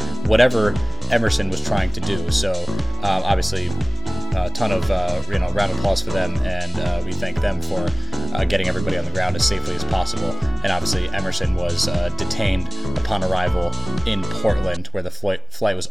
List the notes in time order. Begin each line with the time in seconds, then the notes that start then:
Already playing: E4 E5
0.00 D2 G#3 B3 D4 E4 F#4 G#4 B4, open hi-hat, shaker
0.14 shaker
0.25 E2, kick, shaker
0.40 shaker
0.50 G#3 B3 D4 G#4, open hi-hat, shaker
0.64 B1 G#3 B3 D4 F#4, muted clean electric guitar stroke, shaker
0.75 D4 E4 G#4 B4, kick, snare, shaker
0.90 snare, shaker
1.01 B1, open hi-hat, shaker
1.16 shaker
1.26 D2 D4 E4 F#4 A4 C#5 E5, kick, shaker
1.41 shaker
1.51 muted clean electric guitar stroke, open hi-hat, shaker
1.65 D2 A3 E4 F#4 C#5, muted clean electric guitar stroke, shaker
1.77 muted clean electric guitar stroke, kick, snare, shaker
1.92 shaker
2.02 A1 A3 C#4 D4 E4 F#4 A4 B4 C#5, open hi-hat, shaker
2.17 shaker
2.28 D2 A3 C#4 E4 F#4, kick, shaker
2.43 shaker
2.54 open hi-hat, shaker
2.67 A1 A3 E4 F#4 C#5, muted clean electric guitar stroke, shaker
2.79 D4 F#4 A4 C#5, kick, snare, shaker
2.94 shaker
3.04 F#1 E4 F#4 A4 C#5, open hi-hat, shaker
3.19 shaker
3.30 F#1, kick, shaker
3.44 shaker
3.55 muted clean electric guitar stroke, open hi-hat, shaker
3.69 F#1 A3 C#4 E4 F#4, muted clean electric guitar stroke, shaker
3.81 muted clean electric guitar stroke, kick, snare, shaker
3.95 shaker
4.06 E1 A3 C#4 E4 F#4 A4 E5 G#5, open hi-hat, shaker
4.21 shaker
4.32 F#1, kick, shaker
4.46 shaker
4.57 A3 C#4 E4 A4, open hi-hat, shaker
4.71 C#2 A3 C#4 E4 G#4, muted clean electric guitar stroke, shaker
4.82 E4 F#4 A4 C#5, kick, snare, shaker
4.96 snare, shaker
5.08 C#2, open hi-hat, shaker
5.22 shaker
5.33 B1 E4 F#4 A4 B4, kick, shaker
5.48 shaker
5.58 muted clean electric guitar stroke, open hi-hat, shaker
5.72 B1 A3 C#4 E4 F#4, muted clean electric guitar stroke, shaker
5.84 muted clean electric guitar stroke, kick, snare, shaker
5.99 shaker
6.09 A1 A3 C#4 E4 F#4 A4 D5, open hi-hat, shaker
6.24 shaker
6.35 B1 A3 C#4 E4 F#4, kick, shaker
6.49 shaker
6.61 open hi-hat, shaker
6.74 F#1 A3 E4 F#4, muted clean electric guitar stroke, shaker
6.85 E4 F#4 A4 B4, kick, snare, shaker
7.00 shaker
7.11 F#1, open hi-hat, shaker
7.26 shaker
7.36 E2 D4 E4 G#4 B4, kick, shaker
7.51 shaker
7.62 muted clean electric guitar stroke, open hi-hat, shaker
7.75 E2 G#3 B3 D4 E4, muted clean electric guitar stroke, shaker
7.87 muted clean electric guitar stroke, kick, snare, shaker
8.02 shaker
8.12 D2 G#3 B3 D4 E4 F#4 G#4 B4, open hi-hat, shaker
8.27 shaker
8.39 E2, kick, shaker
8.53 shaker
8.64 B1, open hi-hat, shaker
8.77 G#3 B3 D4 G#4, muted clean electric guitar stroke, shaker
8.89 D4 E4 G#4 B4, snare, high tom, shaker
9.03 snare, high tom, shaker
9.15 open hi-hat, mid tom, shaker
9.29 G#3 B3 D4 F#4, mid tom, shaker
9.39 D2 D4 F#4 A4 C#5 C#6, kick, crash, cabasa, shaker
9.55 shaker
9.65 muted clean electric guitar stroke, open hi-hat, cabasa, shaker
9.79 D2 A3 E4 F#4 C#5, muted clean electric guitar stroke, high conga, cabasa, shaker
9.91 A4, muted clean electric guitar stroke, kick, snare, muted conga, cabasa, shaker
10.05 shaker
10.16 A1 A3 C#4 D4 E4 F#4 A4 B4 E5, open hi-hat, cabasa, shaker
10.30 G#4, cabasa, shaker
10.42 D2 A3 C#4 E4 F#4, kick, low conga, cabasa, shaker
10.56 high conga, low conga, shaker
10.68 open hi-hat, muted conga, cabasa, shaker
10.81 A1 A3 E4 F#4, muted clean electric guitar stroke, cabasa, shaker
10.92 D4 F#4 A4 C#5, kick, snare, shaker
11.07 shaker
11.17 F#1 E4 F#4 A4 C#5, open hi-hat, high conga, cabasa, shaker
11.31 E4, cabasa, shaker
11.43 F#1 E4, kick, cabasa, shaker
11.58 shaker
11.68 muted clean electric guitar stroke, open hi-hat, cabasa, shaker
11.82 F#1 A3 C#4 E4 F#4, muted clean electric guitar stroke, high conga, cabasa, shaker
11.94 muted clean electric guitar stroke, kick, snare, muted conga, cabasa, shaker
12.09 low conga, shaker
12.19 E1 A3 C#4 E4 F#4 A4 C#5 G#5, open hi-hat, cabasa, shaker
12.34 cabasa, shaker
12.45 F#1, kick, cabasa, shaker
12.59 high conga, shaker
12.70 A3 C#4 E4 A4, open hi-hat, cabasa, shaker
12.84 C#2 A3 C#4 E4 G#4, muted clean electric guitar stroke, muted conga, cabasa, shaker
12.96 E4 F#4 A4 C#5, kick, snare, cabasa, shaker
13.10 snare, shaker
13.21 C#2, open hi-hat, high conga, cabasa, shaker
13.36 muted conga, cabasa, shaker
13.46 B1 E4 F#4 A4 B4, kick, cabasa, shaker
13.61 shaker
13.72 muted clean electric guitar stroke, open hi-hat, cabasa, shaker
13.86 B1 A3 C#4 E4 F#4, muted clean electric guitar stroke, high conga, cabasa, shaker
13.97 A4, muted clean electric guitar stroke, kick, snare, muted conga, cabasa, shaker
14.12 shaker
14.23 A1 A3 C#4 E4 F#4 A4 B4, open hi-hat, cabasa, shaker
14.37 G#4, cabasa, shaker
14.48 B1 A3 C#4 E4 F#4, kick, low conga, cabasa, shaker
14.62 high conga, low conga, shaker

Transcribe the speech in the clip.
whatever Emerson was trying to do. So um, obviously, a ton of uh, you know round of applause for them, and uh, we thank them for uh, getting everybody on the ground as safely as possible. And obviously, Emerson was uh, detained upon arrival in Portland, where the flight flight was